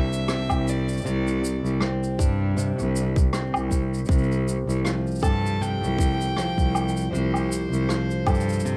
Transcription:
Already playing: C2 C3 C4 D4 E5
0.13 shaker
0.28 C4, cross-stick, shaker
0.50 C2, kick, low woodblock, shaker
0.68 D5, shaker
0.88 shaker
0.93 shaker
0.97 shaker
1.01 C2, shaker
1.05 C3, shaker
1.27 shaker
1.44 shaker
1.64 C2, shaker
1.80 C4, cross-stick
2.03 shaker
2.19 G2 D4, kick, shaker
2.57 C3, shaker
2.78 C2, shaker
2.96 shaker
3.16 kick, shaker
3.33 C4, cross-stick, shaker
3.54 C2, low woodblock, shaker
3.71 kick, shaker
3.94 shaker
3.98 shaker
4.05 C2 C3, kick, shaker
4.11 shaker
4.23 shaker
4.32 shaker
4.48 shaker
4.68 C2, shaker
4.84 F3, cross-stick, shaker
5.07 shaker
5.11 shaker
5.15 shaker
5.19 G2 A4 A5, kick, low woodblock, shaker
5.24 shaker
5.46 shaker
5.61 C3 G5, shaker
5.82 C2, shaker
5.99 kick, shaker
6.21 shaker
6.37 F3, cross-stick, shaker
6.58 C2, kick, shaker
6.75 low woodblock, shaker
6.88 shaker
6.97 shaker
7.01 shaker
7.13 C2 C3 C5, shaker
7.34 low woodblock, shaker
7.52 shaker
7.72 C2, shaker
7.89 F3, cross-stick, shaker
8.11 shaker
8.26 G2 A4, kick, low woodblock, shaker
8.34 shaker
8.40 shaker
8.49 shaker
8.53 shaker
8.60 shaker
8.65 C3, shaker

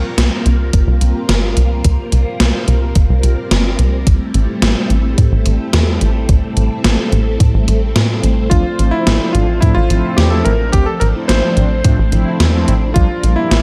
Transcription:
Already playing: G3 A#3 C4 F4 A#4
0.18 C2, snare, closed hi-hat
0.46 C2, closed hi-hat
0.73 G1, kick, closed hi-hat
0.87 C2
1.01 C2, closed hi-hat
1.29 G1, snare, closed hi-hat
1.57 C2, closed hi-hat
1.84 C2, kick, closed hi-hat
2.12 C2, closed hi-hat
2.40 C2, snare, closed hi-hat
2.68 C2, closed hi-hat
2.95 G1, kick, closed hi-hat
3.10 C2
3.23 C2, closed hi-hat
3.51 G1, snare, closed hi-hat
3.79 C2, closed hi-hat
4.07 A1 A3 E4 A4, kick, closed hi-hat
4.34 A1, closed hi-hat
4.62 A1, snare, closed hi-hat
4.90 A1, closed hi-hat
5.18 A2, kick, closed hi-hat
5.32 A1
5.46 A1, closed hi-hat
5.73 E2, snare, closed hi-hat
6.01 A1, closed hi-hat
6.29 A1, kick, closed hi-hat
6.57 A1, closed hi-hat
6.84 A1, snare, closed hi-hat
7.12 A1, closed hi-hat
7.40 A2, kick, closed hi-hat
7.54 A1
7.68 A1, closed hi-hat
7.96 A2, snare, closed hi-hat
8.23 A1, closed hi-hat
8.50 A1 F3 A3 C4 D4 F4 C5, kick, closed hi-hat
8.79 A1, closed hi-hat
8.91 F3 A3 C4 E4
9.07 A1, snare, closed hi-hat
9.33 A1 F3 A3 C4 D4 F4, closed hi-hat
9.61 A2 F3 A3 C4 D4 E4, kick, closed hi-hat
9.75 A1 F4
9.90 A1 F3 A3 C4 E4, closed hi-hat
10.17 E2 G4, snare, closed hi-hat
10.30 F3 A3 C4 E4 A4
10.45 A1 A#4, closed hi-hat
10.72 A1 F3 A3 C4 D4 G4, kick, closed hi-hat
10.86 A4
11.00 A1 A#4, closed hi-hat
11.15 F3 A3 C4 E4
11.28 A1 C5, snare, closed hi-hat
11.57 A1 F3 A3 C4 D4, closed hi-hat
11.84 A2 F3 A3 C4 D4, kick, closed hi-hat
11.99 A1
12.12 A1 F3 A3 C4 E4, closed hi-hat
12.40 E2, snare, closed hi-hat
12.54 F3 A3 C4 E4
12.68 A1, closed hi-hat
12.94 A#1 F3 G3 A#3 D4 F4 A#4, kick, closed hi-hat
13.23 A#1, closed hi-hat
13.36 F3 G3 A#3 E4
13.51 A#1, snare, closed hi-hat

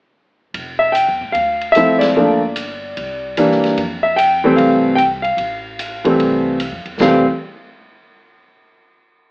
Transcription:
0.54 F1, ride
0.79 E5
0.92 G5, hi-hat pedal, ride
1.08 E2
1.21 A2
1.32 D2 F5, ride
1.61 ride
1.72 F3 E5, hi-hat pedal, ride
1.76 A3 C4 E4
1.99 D5, snare, ride
2.16 G1 F3 A3 A#3 D4
2.56 hi-hat pedal, ride
2.97 C2, ride
3.37 E3 G3 A#3 D4, hi-hat pedal, ride
3.51 snare
3.63 muted upright bass stroke, snare, ride
3.77 F2, ride
4.03 E5
4.16 G5, hi-hat pedal, ride
4.44 E3 G3 A3 C4
4.56 C2 F5, ride
4.95 G5, hi-hat pedal, ride
5.22 F5, ride
5.37 A1, ride
5.79 hi-hat pedal, ride
6.04 E3 G3 A3 C4, ride
6.18 C2, ride
6.60 hi-hat pedal, ride
6.72 F2
6.85 E2, ride
7.00 F1 E3 G3 A3 C4 F5, kick, snare

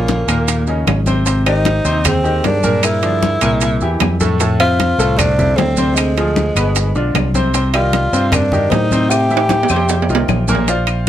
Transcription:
Already playing: A#1 C#3 A#3 C#4 F4
0.08 high bongo, high conga, low timbale, maracas
0.27 D#2 A#2 A#3 A#4, high bongo, high conga, high timbale, claves, maracas
0.48 high bongo, high conga, high timbale, maracas
0.67 C#3 C#4 D#4, high conga, maracas
0.87 G#1, high bongo, low bongo, high conga, high timbale, low timbale, claves, maracas
1.06 C3 C4 C5, high bongo, high conga, maracas
1.26 C3 C4 C5, high bongo, high conga, high timbale, maracas
1.46 D#3 D#4 G4 C5, high bongo, high conga, high timbale, claves, maracas
1.65 high bongo, high conga, high timbale, low timbale, maracas
1.84 D#2 C3 C4 C5, high bongo, high conga, maracas
2.05 C4 G#4, high bongo, high conga, low conga, high timbale, claves, maracas
2.24 D#3 D#4 G4, high conga, maracas
2.44 G2 D4 A#4, high bongo, low bongo, high conga, high timbale, low timbale, maracas
2.63 A#2 A#3 A#4, high bongo, high conga, maracas
2.83 E4 A#4, high bongo, high conga, high timbale, claves, maracas
3.02 D3 F3 D4, high bongo, high conga, high timbale, maracas
3.22 high bongo, high conga, low timbale, maracas
3.41 C2 A#2 A#3 A#4, high bongo, high conga, high timbale, claves, maracas
3.61 high bongo, high conga, high timbale, maracas
3.81 E2 E3 E4 G4, high conga, maracas
4.00 F2, high bongo, low bongo, high conga, high timbale, low timbale, claves, maracas
4.20 A2 A3 A4, high bongo, high conga, maracas
4.40 A2 A3 A4, high bongo, high conga, high timbale, maracas
4.59 C3 C4 F4 C5 E5, high bongo, high conga, high timbale, claves, maracas
4.80 high bongo, high conga, high timbale, low timbale, maracas
4.98 C2 A2 A3 A4, high bongo, high conga, maracas
5.17 D4 A4, high bongo, high conga, low conga, high timbale, claves, maracas
5.38 C3 C4 E4, high conga, low conga, maracas
5.56 D2 C4 A4, high bongo, low bongo, high conga, high timbale, low timbale, maracas
5.77 C3 C4 C5, high bongo, high conga, maracas
5.94 G#3 D4, high bongo, high timbale, claves, maracas
6.17 F3 F4 G#4, high bongo, high conga, high timbale, maracas
6.36 high bongo, high conga, low timbale, maracas
6.55 G1 B2 B3 B4, high bongo, high conga, high timbale, claves, maracas
6.75 high bongo, high conga, high timbale, maracas
6.94 B1 D3 D4 F4, high conga, maracas
7.14 C2, high bongo, low bongo, high conga, high timbale, low timbale, claves, maracas
7.34 C3 C4 C5, high bongo, high conga, maracas
7.54 C3 C4 C5, high bongo, high conga, high timbale, maracas
7.74 D#3 D#4 F4 G4 D5, high bongo, high conga, high timbale, claves, maracas
7.93 high bongo, high conga, high timbale, low timbale, maracas
8.13 G2 C3 C4 C5, high bongo, high conga, maracas
8.32 D4 A#4, high bongo, high conga, low conga, high timbale, claves, maracas
8.52 D#3 D#4 G4, high conga, low conga, maracas
8.70 A2 D#4 C5, high bongo, low bongo, high conga, high timbale, low timbale, maracas
8.91 C3 C4 C5, high bongo, high conga, maracas
9.10 G4 E5, high bongo, high conga, high timbale, claves, maracas
9.31 E3 E4 G4, high bongo, high conga, maracas
9.37 high timbale
9.49 high bongo, high conga, high timbale, maracas
9.63 low timbale
9.69 F2 C3 C4 C5, high bongo, high conga, claves, maracas
9.76 low timbale
9.89 high bongo, high conga, low timbale, maracas
10.02 low timbale
10.09 C2 D#3 D#4 F4, high conga, maracas
10.15 low timbale
10.28 A#1, high bongo, low bongo, high conga, low timbale, claves, maracas
10.48 A#2 A#3 A#4, high bongo, high conga, maracas
10.55 low timbale
10.68 F4 C5 D5 F5, high bongo, high conga, high timbale, maracas
10.87 high bongo, high conga, high timbale, claves, maracas

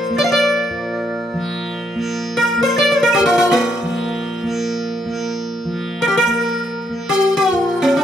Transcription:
Already playing: A#2 F3 A#3 C5
0.10 A#3
0.18 D5
0.24 F5
0.32 D5
0.70 A#2
1.33 F3
1.96 A#3
2.37 A#4
2.57 A#3
2.63 C5
2.78 D5
2.92 C5
3.03 A#4
3.14 G4
3.20 A#2
3.26 F4
3.38 F4
3.51 A#3
3.82 F3
4.43 A#3
5.05 A#3
5.65 F3
6.02 A#4
6.08 G4
6.17 A#4
6.27 A#3
6.89 A#3
7.09 G4
7.37 F#4
7.52 A#2 F4
7.82 C4
7.97 D4

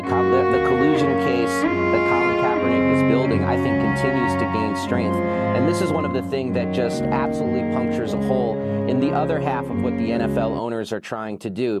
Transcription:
0.04 F#2 A#3 C#4 F#4 G#4 F#5 C#6
0.27 F#4
0.50 D#2 C#4
0.72 F#4
0.95 F#2 C#4
1.18 C#4
1.63 F#2 G#3 C4 F4 D#5 C6 C#6
1.88 F4
2.12 F2 C4
2.33 F4
2.56 F#2 C4
2.80 C#3
3.25 F#2 F#3 C#4 F#4 F5 A#5
3.49 F#4
3.70 C#2 C#4
3.95 F#4
4.18 F#2
4.41 C#4
4.86 F#2 F3 G#3 C4 F4 C#5 C6
5.11 F4
5.33 G#1 C4
5.56 F4
5.79 F#2
6.01 C#4
6.46 F#2 D#3 F#3 C#4
6.93 C#2 A#3 F#4
7.16 C#4
7.38 F#2 A#3
7.61 G#4
7.84 C4
8.06 C#2 C#3 G#3 C#4
8.54 G#1 G#3 G#4
8.77 C#4
9.00 C#2 F3
9.22 G#4
9.45 C4
9.68 F#2 C#3 A#3 C#4
10.07 A#3
10.15 C#2 G#3 F#4
10.38 C#4

